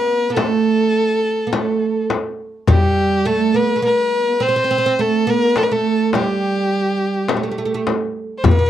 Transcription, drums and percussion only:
0.37 darbuka tek medium
0.37 frame drum medium
1.53 darbuka tek medium
1.53 frame drum medium
2.10 darbuka tek medium
2.10 frame drum medium
2.67 frame drum medium
2.67 darbuka dum medium
4.98 darbuka ka soft
5.56 darbuka tek medium
5.56 frame drum medium
6.13 darbuka tek medium
6.13 frame drum medium
7.28 darbuka tek medium
7.28 frame drum medium
7.87 darbuka tek medium
7.87 frame drum medium
8.44 frame drum medium
8.44 darbuka dum medium

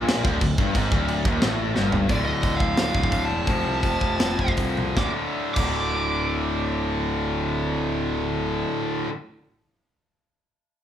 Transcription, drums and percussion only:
0.08 snare loud
0.08 crash medium
0.25 kick loud
0.41 kick loud
0.41 crash medium
0.58 kick loud
0.75 kick loud
0.75 crash medium
0.92 kick loud
1.08 crash medium
1.25 kick loud
1.42 snare loud
1.42 crash medium
1.76 snare medium
1.92 floor tom medium
2.09 kick loud
2.09 open hi-hat medium
2.43 kick medium
2.43 open hi-hat soft
2.60 kick medium
2.77 snare loud
2.77 open hi-hat medium
2.95 kick medium
3.03 kick medium
3.12 kick medium
3.12 open hi-hat medium
3.47 kick loud
3.47 open hi-hat medium
3.83 kick medium
3.83 open hi-hat medium
4.01 kick medium
4.20 snare loud
4.20 open hi-hat medium
4.39 kick medium
4.48 kick medium
4.57 kick medium
4.57 open hi-hat medium
4.77 high tom medium
4.97 kick loud
4.97 snare medium
5.56 kick loud
5.56 crash medium

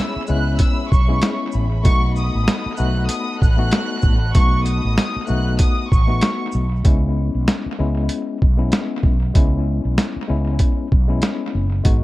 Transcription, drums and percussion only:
0.27 shaker medium
0.59 kick loud
0.59 closed hi-hat medium
0.92 kick loud
0.92 shaker medium
1.22 snare loud
1.22 closed hi-hat medium
1.52 shaker soft
1.85 kick loud
1.85 closed hi-hat medium
2.16 shaker medium
2.48 snare loud
2.48 closed hi-hat medium
2.77 shaker medium
3.09 closed hi-hat medium
3.42 kick loud
3.42 shaker medium
3.71 snare loud
3.71 closed hi-hat medium
4.02 kick medium
4.02 shaker soft
4.35 kick loud
4.35 closed hi-hat medium
4.66 closed hi-hat medium
4.66 shaker medium
4.98 snare loud
4.98 closed hi-hat medium
5.27 shaker medium
5.59 kick loud
5.59 closed hi-hat medium
5.92 kick loud
5.92 shaker medium
6.21 snare loud
6.21 closed hi-hat medium
6.52 shaker soft
6.85 kick loud
6.85 closed hi-hat medium
7.48 snare loud
7.48 closed hi-hat medium
8.09 closed hi-hat medium
8.42 kick medium
8.72 snare loud
8.72 closed hi-hat medium
9.03 kick medium
9.35 kick loud
9.35 closed hi-hat medium
9.98 snare loud
9.98 closed hi-hat medium
10.59 kick loud
10.59 closed hi-hat medium
10.92 kick loud
11.22 snare loud
11.22 closed hi-hat medium
11.85 kick loud
11.85 closed hi-hat medium

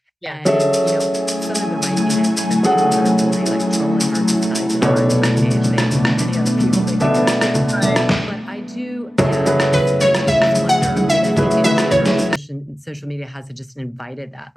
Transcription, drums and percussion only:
0.46 shaker medium
0.60 shaker medium
0.73 shaker medium
0.87 shaker medium
1.00 shaker medium
1.14 shaker medium
1.28 shaker medium
1.41 shaker soft
1.55 shaker medium
1.82 shaker medium
1.96 shaker medium
2.10 shaker medium
2.24 shaker medium
2.37 shaker medium
2.51 shaker soft
2.64 shaker medium
2.78 shaker medium
2.91 shaker medium
3.05 shaker medium
3.18 shaker medium
3.32 shaker medium
3.46 shaker medium
3.60 shaker soft
3.73 shaker medium
4.00 shaker medium
4.15 shaker medium
4.28 shaker medium
4.42 shaker medium
4.55 shaker medium
4.69 shaker medium
4.82 low conga medium
4.82 shaker medium
4.96 shaker medium
5.10 shaker medium
5.23 cross-stick medium
5.23 shaker medium
5.37 low conga medium
5.37 shaker medium
5.51 high conga soft
5.51 shaker medium
5.64 high conga medium
5.64 shaker medium
5.78 cross-stick medium
5.78 shaker medium
5.91 low conga medium
5.91 shaker medium
6.05 cross-stick medium
6.18 high conga medium
6.18 shaker medium
6.33 shaker medium
6.46 shaker medium
6.60 high conga medium
6.60 shaker soft
6.73 high conga medium
6.73 shaker medium
6.87 shaker medium
7.00 low conga medium
7.00 shaker medium
7.14 shaker medium
7.27 cross-stick medium
7.27 shaker medium
7.41 cross-stick medium
7.41 shaker medium
7.54 low conga medium
7.54 shaker medium
7.69 shaker medium
7.82 high conga medium
7.82 shaker medium
7.96 cross-stick medium
7.96 shaker medium
8.09 kick loud
8.09 snare medium
9.18 kick loud
9.18 low conga medium
9.18 shaker medium
9.32 shaker medium
9.46 shaker medium
9.60 cross-stick medium
9.60 shaker medium
9.73 kick medium
9.73 low conga medium
9.73 shaker medium
9.87 shaker medium
10.00 high conga medium
10.00 shaker medium
10.14 cross-stick medium
10.14 shaker medium
10.27 kick loud
10.27 low conga medium
10.27 shaker medium
10.42 cross-stick medium
10.55 high conga medium
10.55 shaker medium
10.69 shaker medium
10.82 kick medium
10.82 shaker medium
10.96 high conga medium
10.96 shaker medium
11.09 high conga medium
11.09 shaker medium
11.24 shaker medium
11.36 kick loud
11.36 low conga medium
11.36 shaker medium
11.51 shaker medium
11.64 shaker medium
11.78 cross-stick loud
11.78 shaker medium
11.91 kick medium
11.91 low conga medium
11.91 shaker medium
12.05 snare medium
12.05 shaker medium
12.18 high conga medium
12.18 shaker medium
12.33 shaker medium

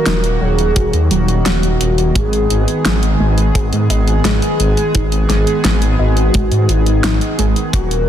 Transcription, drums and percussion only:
0.06 snare loud
0.06 closed hi-hat medium
0.24 closed hi-hat soft
0.59 closed hi-hat soft
0.76 kick loud
0.76 closed hi-hat medium
0.93 closed hi-hat soft
1.11 closed hi-hat medium
1.28 closed hi-hat soft
1.46 snare loud
1.46 closed hi-hat medium
1.63 closed hi-hat soft
1.81 closed hi-hat medium
1.98 closed hi-hat soft
2.15 kick loud
2.15 closed hi-hat medium
2.33 closed hi-hat soft
2.50 closed hi-hat medium
2.68 closed hi-hat soft
2.85 snare loud
2.85 closed hi-hat medium
3.03 closed hi-hat soft
3.38 closed hi-hat soft
3.55 kick loud
3.55 closed hi-hat medium
3.73 closed hi-hat soft
3.90 closed hi-hat medium
4.08 closed hi-hat soft
4.25 snare loud
4.25 closed hi-hat medium
4.42 closed hi-hat soft
4.60 closed hi-hat medium
4.77 closed hi-hat soft
4.95 kick loud
4.95 closed hi-hat medium
5.12 closed hi-hat soft
5.30 snare soft
5.30 closed hi-hat medium
5.47 closed hi-hat soft
5.65 snare loud
5.65 closed hi-hat medium
5.82 closed hi-hat soft
6.17 closed hi-hat soft
6.34 kick loud
6.34 closed hi-hat medium
6.52 closed hi-hat soft
6.69 closed hi-hat medium
6.86 closed hi-hat soft
7.04 snare loud
7.04 closed hi-hat medium
7.21 closed hi-hat soft
7.39 closed hi-hat medium
7.56 closed hi-hat soft
7.73 kick loud
7.73 closed hi-hat medium
7.91 closed hi-hat soft

